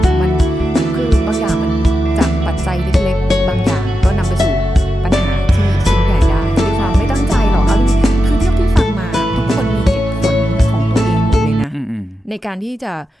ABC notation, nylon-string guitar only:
X:1
M:4/4
L:1/8
Q:"Swing 16ths" 1/4=82
K:Dlyd
V:1 name="Nylon-string guitar"
F4 z4 | c c3 e2 d2 | B2 A2 A3 z | A B2 c c2 A A |]